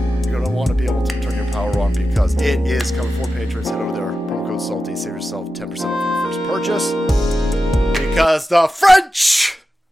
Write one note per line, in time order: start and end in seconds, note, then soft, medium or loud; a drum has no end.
0.00 0.47 A#1 loud
0.00 0.71 F3 medium
0.00 0.71 A#3 medium
0.00 0.71 C4 medium
0.00 0.71 C#4 medium
0.00 0.72 G#4 loud
0.24 closed hi-hat medium
0.45 0.65 A#2 medium
0.45 closed hi-hat soft
0.66 1.70 A#1 medium
0.66 kick medium
0.66 closed hi-hat medium
0.87 2.14 F3 medium
0.87 2.14 A#3 medium
0.87 2.15 C4 medium
0.87 2.15 C#4 medium
0.87 2.15 G#4 medium
0.87 closed hi-hat soft
1.10 finger snap loud
1.10 closed hi-hat medium
1.31 closed hi-hat soft
1.53 closed hi-hat medium
1.73 2.15 A#1 loud
1.73 kick medium
1.73 closed hi-hat soft
1.94 closed hi-hat medium
2.16 3.62 C#2 loud
2.16 kick medium
2.16 closed hi-hat soft
2.37 3.46 F3 medium
2.37 3.46 A#3 medium
2.37 3.46 C4 medium
2.37 3.47 C#4 medium
2.37 3.47 A#4 medium
2.37 closed hi-hat medium
2.80 finger snap loud
2.80 closed hi-hat medium
3.03 closed hi-hat soft
3.24 closed hi-hat medium
3.65 4.20 F3 loud
3.65 4.20 A#3 medium
3.65 4.21 C#4 loud
3.65 4.21 D#4 loud
3.65 4.21 G4 loud
4.29 5.57 F3 medium
4.29 5.57 A#3 medium
4.29 5.57 C#4 medium
4.29 5.58 D#4 medium
4.29 5.58 F4 medium
5.79 6.53 F3 medium
5.79 6.53 A#3 medium
5.79 6.53 C#4 medium
5.79 6.53 D#4 medium
5.79 6.53 F4 medium
5.79 6.26 C5 medium
6.24 7.11 A#4 medium
6.65 7.02 F3 medium
6.65 7.02 A#3 medium
6.65 7.03 C#4 medium
6.65 7.03 D#4 medium
6.65 7.03 G4 medium
7.08 7.71 D#1 loud
7.08 7.63 F3 loud
7.08 7.63 A#3 medium
7.08 7.63 C#4 medium
7.08 7.64 D#4 medium
7.08 7.54 G#4 medium
7.08 7.64 G#4 loud
7.08 kick loud
7.08 closed hi-hat medium
7.08 crash loud
7.31 closed hi-hat medium
7.52 8.25 A#4 medium
7.52 closed hi-hat medium
7.72 8.25 D#1 loud
7.72 8.25 F3 medium
7.72 8.25 A#3 medium
7.72 8.25 C#4 medium
7.72 8.25 D#4 medium
7.72 7.80 F#4 medium
7.72 kick loud
7.72 closed hi-hat medium
7.81 8.25 G4 medium
7.95 8.25 C#4 medium
7.95 clap loud
7.95 closed hi-hat medium
8.16 closed hi-hat soft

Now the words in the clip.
you're gonna want to be able to turn your power on because it is coming. 4Patriots, head over there. Promo code Salty, save yourself 10% off your first purchase. Because the French